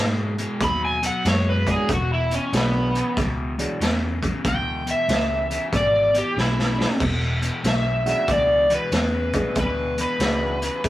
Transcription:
Already playing: G#2 B2 G#3
0.38 B2 G#3, closed hi-hat
0.60 D#2 B2 F#3 B5, kick, closed hi-hat
0.85 G#5
1.02 B2 F#3 F#5, closed hi-hat
1.24 F#2 B2 G#3 C#5, snare, closed hi-hat
1.49 B4
1.66 B2 F#3 G#3 B3 D4, kick, closed hi-hat
1.71 G#4
1.88 E1 E2 B2, kick, closed hi-hat
1.93 F#4
2.14 E4
2.30 E2 B2, closed hi-hat
2.35 C#4
2.52 B1 E2 C#3 F#3 G#3 B3 D4, snare, closed hi-hat
2.94 E2 C#3, closed hi-hat
3.16 C#2 E2 B2, kick, snare, closed hi-hat
3.58 E2 B2 F#3 G#3 B3 D4, closed hi-hat
3.80 E2 C#3, snare, closed hi-hat
4.22 E2 C#3, kick, closed hi-hat
4.44 D2 E2 B2, kick, closed hi-hat
4.48 G5
4.86 E2 B2, closed hi-hat
4.91 E5
5.08 C#2 E2 C#3, snare, closed hi-hat
5.50 E2 C#3, closed hi-hat
5.72 G#1 E2 B2 D5, kick, closed hi-hat
6.14 E2 B2, closed hi-hat
6.18 G4
6.36 B1 E2 C#3 E4, snare
6.59 snare
6.78 E2 C#3 F#3 G#3 B3 D4, snare
7.00 E1 E2 B2, kick, crash
7.42 E2 B2, closed hi-hat
7.64 B1 E2 C#3, snare, closed hi-hat
7.68 E5
8.05 E2 C#3 G#3 B3 D4 E4 F#4, closed hi-hat
8.10 E5
8.28 C#2 E2 B2 D5, kick, snare, closed hi-hat
8.70 E2 B2, closed hi-hat
8.75 B4
8.92 E2 C#3, snare, closed hi-hat
9.33 E2 C#3 G#3 B3 D4 E4 G#4, kick, closed hi-hat
9.55 D2 E2 B2, kick, closed hi-hat
9.60 B4
9.98 E2 B2, closed hi-hat
10.02 B4
10.20 C#2 E2 C#3 G#3 B3 D4 E4 F#4, snare, closed hi-hat
10.62 E2 C#3, closed hi-hat
10.84 G#1 E2 B2, kick, closed hi-hat

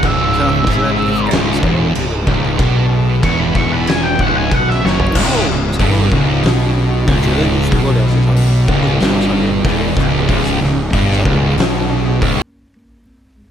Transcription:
Already playing: C#3 D#3 G#3
0.03 C#1 C#2 E5, kick, crash
0.67 G#1 G#2, kick, crash
1.31 C#1 C#2, snare, crash
1.62 E1 E2, kick
1.95 C#1 C#2, crash
2.27 C#1 C#2, kick
2.58 B1 B2, kick, crash
3.22 E1 E2 C#6, kick, crash
3.39 B5
3.55 E1 E2 C#6, kick
3.73 B5
3.87 G#5, snare, crash
4.03 G5
4.19 C#1 C#2 F#5, kick
4.37 G#5
4.51 B1 B2 F#5, kick, crash
4.69 E5, snare
4.83 F#1 F#2 C#5, snare
5.00 floor tom
5.15 C#1 C#2 C#3 D#4 G#4, kick, crash
5.48 C#1 C#2, snare
5.79 G1 G2, kick, open hi-hat
6.12 C#1 C#2, kick
6.43 B1 B2, snare, open hi-hat
7.08 C#1 C#2, kick, open hi-hat
7.72 B1 B2, kick, open hi-hat
8.07 snare
8.36 open hi-hat
8.68 C#1 C#2, kick
9.00 G1 G2, snare, open hi-hat
9.65 E1 E2, kick, open hi-hat
9.97 C#1 C#2, kick
10.29 C#1 C#2, kick, open hi-hat
10.61 C#1 C#2, snare
10.93 G1 G2, kick, open hi-hat
11.25 C#1 C#2, kick
11.57 B1 B2, snare, open hi-hat
12.21 C#1 C#2, kick, open hi-hat

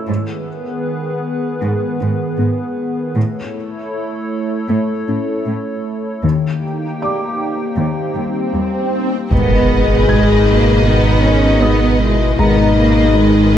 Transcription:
Already playing: E5 E6
0.08 G#2 D#3 G#3 B3 G#4 B4
1.62 G#2 G#3
2.01 G#2 B3
2.39 G#2 B3
3.15 A2 A3 E4 A4 C#5
4.70 A2 A3
5.08 A2 C#4
5.47 A2 C#4
6.24 D#2 D#3 A#3 D#4 G4 G5, swell
7.02 D5 D6
7.78 D#2 D#3
8.16 D#2 G3
8.55 D#2 G3
9.31 G#1 B2 D#3 G#3 B3 G#4 B4 D#5, impact
10.08 G#3 D#4 G#6
10.47 G#3 A#3
10.85 B3 D#4
11.24 B3 C#4
11.62 G#3 B3 D#5 D#6
12.01 G#3 B3 E4
12.39 G#1 B2 D#3 G#3 B3 D#4 G#4 B4 D#5 A#5
12.78 A#3
13.16 G#3 D#4

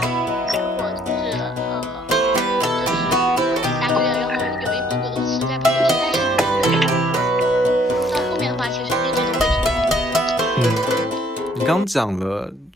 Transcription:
0.02 B2 B3 E4
0.27 F#3 B3 D#5
0.52 F#3 B3 D#5
0.79 F#2
1.06 F#3 B3 D#4
1.32 B2
1.56 F#3 B3 D#4
1.83 E3
2.09 A3 B3 E4 G4 C5
2.34 G3 B3 E4 G4 B4
2.60 B2 E3 A4
2.86 E3 B3 E4 G4
3.11 E3 B3 F#4
3.36 C3 B3 E4 G4
3.56 F#3 A4
3.63 B2 D#3 G4
3.89 B3 D#4 F#5
4.14 B3 D#4 F#5
4.39 F#2
4.65 B3 D#4 F#5
4.90 B2
5.16 B3 D#4 F#4
5.41 C3
5.65 C4 E4 G4 E5
5.89 B3 C4 E4 G4 D#5
6.14 G2 G3 C5
6.39 G3 C4 E4 G4 B4
6.63 C3 E3 A4
6.88 E3 C4 G4
6.92 E4 G4
7.14 B2 F#3 B4
7.41 B3 D#4 F#4
7.65 B3 D#4 F#4
7.90 F#2
8.15 B3 D#4 F#4
8.39 B2
8.64 B3 D#4 F#4
8.90 E3 G3 C5
9.13 B3 E4 G4 B4
9.17 G3
9.33 C4 E5
9.39 B3 E4 G4 D#5
9.63 B2 B3 E5
9.87 B3 E4 G4 D#5
10.12 E3 B3 E5
10.37 A3 B3 E4 G4 C5
10.61 A2 E3 B4
10.70 G3 B4
10.76 G3 B4
10.83 G3 C4 B4
10.87 G3 E4 A4 B4
10.97 G3 B4
11.11 C4 E4 A4
11.36 E2
11.60 C4 E4 A4

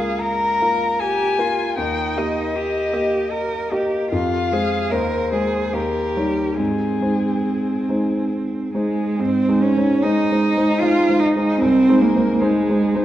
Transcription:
Already playing: C#2 A#3 F4 G#4 A#4 F5
0.19 A#4 A#5
0.61 A#3 F4 A#4
0.99 G4 G#5
1.38 A#3 F4 A#4
1.77 D#2 D#4 G5
2.17 A#3 G4 D#5
2.56 G4
2.93 A#3 G4 D#5
3.32 A#4
3.71 A#3 G4 D#5
4.11 F2 F4 F5
4.52 G#3 G#4 C5
4.91 D#2 A#4 C5
5.32 G#3 G#4 C5
5.73 D#2 G4 A#4
6.17 G3 D#4 C#5
6.58 G#2 C4 G#4
7.01 G#3 D#4 C5
7.89 G#3 D#4 C5
8.73 G#3 D#4 G#4 C5
9.20 G#2 C4 C5
9.48 G#3 D#4 C5
9.61 C#4 C#5
9.77 G#3 D#4 C5
10.02 G#3 D#4 C5 D#5
10.32 G#3 D#4 C5
10.57 G#3 D#4 C5
10.80 G#3 D#4 F4 C5 F5
11.09 G#3 D#4 C5
11.20 D#4 D#5
11.36 G#3 D#4 C5
11.60 C2 C4 C5
11.88 G#3 D#4 C5
12.01 A#3 A#4
12.16 G#3 D#4 C5
12.40 G#3 D#4 G#4 C5
12.69 G#3 D#4 C5
12.95 G#3 D#4 C5

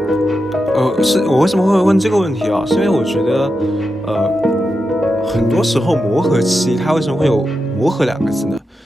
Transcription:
Already playing: A#4
0.08 G#2 B4
0.54 D#5
0.68 C#5
0.98 G#3 B3 D#4 B4
1.83 G#2
2.41 D#5
2.71 G#3 B3 E4 A#4
3.15 B4
3.30 C#5
3.59 G#2
4.15 E5
4.43 G#3 B3 E4 A#4
4.89 B4
5.03 C#5
5.34 A#2
5.93 D#5
6.24 F#3 C#4 F#4 A#4
7.21 C#3 C#5
8.20 G#3 C#4 E4

